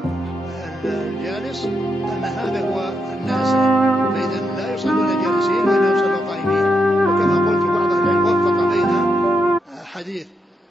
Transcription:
Already playing: string section C3
0.04 felt piano F2, string section F3 F4 G4
0.83 felt piano G#3 F4 G4
1.63 felt piano G#3 F4 G4
2.03 felt piano G#5
2.23 felt piano G5
2.43 felt piano G#3 F4 G4 F5
2.63 felt piano D#5
3.23 felt piano G#2, duduk C4, string section D#4
4.03 felt piano G3 G#3 C4
4.83 felt piano G3 G#3 C4, duduk D#4
5.26 duduk F4
5.63 felt piano G3 G#3 C4, duduk G4
6.43 string section G2 G3, felt piano G2, duduk G4
7.06 duduk F4
7.23 felt piano D#3 G3 C4
7.66 duduk F4
8.04 felt piano G2, string section B2 F3 D4 G4
8.83 felt piano F3 G3 B3 G5, duduk F4
9.03 felt piano F5
9.24 felt piano D5

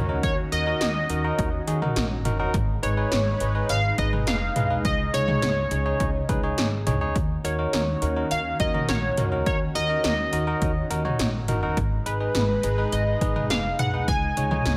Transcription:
Already playing: upright bass C#2, analog synth pad D#3 C#4 F#4, analog polysynth C#5, downlifter
0.09 tine electric piano D#4 F#4 A#4
0.23 upright bass D#2, analog polysynth C#5, kick, closed hi-hat
0.52 upright bass D#2, tine electric piano D#4 F#4 A#4, analog polysynth D#5, closed hi-hat
0.67 tine electric piano D#4 F#4 A#4
0.81 upright bass D#2, snare, closed hi-hat
1.10 upright bass D#2, tine electric piano D#4 F#4 A#4, closed hi-hat
1.24 tine electric piano D#4 F#4 A#4
1.39 upright bass D#2, kick, closed hi-hat
1.67 upright bass D#2, tine electric piano D#4 F#4 G#4, closed hi-hat
1.82 tine electric piano D#4 F#4 A#4, mid tom
1.96 upright bass A#1, snare, closed hi-hat
2.25 upright bass F#1, tine electric piano D#4 F#4 A#4, closed hi-hat, mid tom
2.40 tine electric piano D#4 F#4 A#4
2.54 upright bass G#1, analog synth pad G#3 D#4 B4, kick, closed hi-hat
2.83 upright bass G#1, tine electric piano D#4 G#4 B4, analog polysynth C#5, closed hi-hat
2.97 tine electric piano D#4 G#4 B4
3.12 upright bass G#1, snare, closed hi-hat
3.40 upright bass G#1, tine electric piano D#4 G#4 B4, closed hi-hat
3.55 tine electric piano D#4 G#4 B4
3.69 upright bass G#1, analog polysynth F5, closed hi-hat
3.98 upright bass G#1, tine electric piano D#4 G#4 B4, analog polysynth D#5, kick, closed hi-hat
4.13 tine electric piano D#4 G#4 B4, mid tom
4.27 upright bass F1, analog polysynth F5, snare, closed hi-hat
4.56 upright bass B1, tine electric piano D#4 G#4 B4, closed hi-hat, mid tom
4.70 tine electric piano D#4 G#4 B4
4.85 upright bass C#2, analog synth pad C#3, analog polysynth D#5, kick, closed hi-hat
5.14 upright bass C#2, tine electric piano D#4 G#4 C#5, analog polysynth C#5, closed hi-hat
5.28 tine electric piano D#4 G#4 C#5, mid tom
5.42 upright bass C#2, snare, closed hi-hat
5.71 upright bass C#2, tine electric piano D#4 G#4 C#5, closed hi-hat
5.86 tine electric piano D#4 G#4 C#5
6.00 upright bass C#2, kick, closed hi-hat
6.29 upright bass C#2, tine electric piano D#4 G#4 B4, kick, closed hi-hat
6.43 tine electric piano D#4 G#4 C#5
6.58 upright bass G#1, snare, closed hi-hat
6.87 upright bass C#2, tine electric piano D#4 G#4 C#5, closed hi-hat, mid tom
7.01 tine electric piano D#4 G#4 C#5
7.16 upright bass D#2, analog synth pad D#3 C#4 F#4, kick, closed hi-hat
7.44 upright bass D#2, tine electric piano D#4 F#4 A#4, analog polysynth C#5, closed hi-hat
7.59 tine electric piano D#4 F#4 A#4
7.73 upright bass D#2, snare, closed hi-hat
8.02 upright bass D#2, tine electric piano D#4 F#4 A#4, closed hi-hat
8.16 tine electric piano D#4 F#4 A#4
8.31 upright bass D#2, analog polysynth F5, closed hi-hat
8.60 upright bass D#2, tine electric piano D#4 F#4 A#4, analog polysynth D#5, kick, closed hi-hat
8.74 tine electric piano D#4 F#4 A#4, mid tom
8.89 upright bass A#1, analog polysynth C#5, snare, closed hi-hat
9.17 upright bass C#2, tine electric piano D#4 F#4 A#4, closed hi-hat, mid tom
9.32 tine electric piano D#4 F#4 A#4
9.46 upright bass D#2, analog polysynth C#5, kick, closed hi-hat
9.75 upright bass D#2, tine electric piano D#4 F#4 A#4, analog polysynth D#5, closed hi-hat
9.89 tine electric piano D#4 F#4 A#4
10.04 upright bass D#2, snare, closed hi-hat
10.33 upright bass D#2, tine electric piano D#4 F#4 A#4, closed hi-hat
10.47 tine electric piano D#4 F#4 A#4
10.62 upright bass D#2, kick, closed hi-hat
10.90 upright bass D#2, tine electric piano D#4 F#4 A#4, closed hi-hat
11.05 tine electric piano D#4 F#4 C#5, mid tom
11.19 upright bass A#1, snare, closed hi-hat
11.48 upright bass F#1, tine electric piano D#4 F#4 A#4, closed hi-hat, mid tom
11.63 tine electric piano D#4 F#4 A#4
11.77 upright bass G#1, analog synth pad G#3 D#4 B4, kick, closed hi-hat
12.06 upright bass G#1, tine electric piano D#4 G#4 B4, analog polysynth B4, closed hi-hat
12.20 tine electric piano D#4 G#4 B4
12.35 upright bass G#1, snare, closed hi-hat
12.63 upright bass G#1, tine electric piano D#4 G#4 B4, closed hi-hat
12.78 tine electric piano D#4 G#4 B4
12.92 upright bass G#1, analog polysynth D#5, closed hi-hat
13.21 upright bass G#1, tine electric piano D#4 G#4 B4, kick, closed hi-hat
13.36 tine electric piano D#4 G#4 B4, mid tom
13.50 upright bass F1, analog polysynth F5, snare, closed hi-hat
13.79 upright bass B1, tine electric piano D#4 G#4 B4, analog polysynth F#5, closed hi-hat, mid tom
13.94 tine electric piano D#4 G#4 B4
14.08 upright bass C#2, analog synth pad C#3 G#3, analog polysynth G#5, kick, closed hi-hat
14.37 upright bass C#2, tine electric piano D#4 G#4 C#5, closed hi-hat
14.51 tine electric piano D#4 G#4 C#5, mid tom
14.66 upright bass C#2, snare, closed hi-hat

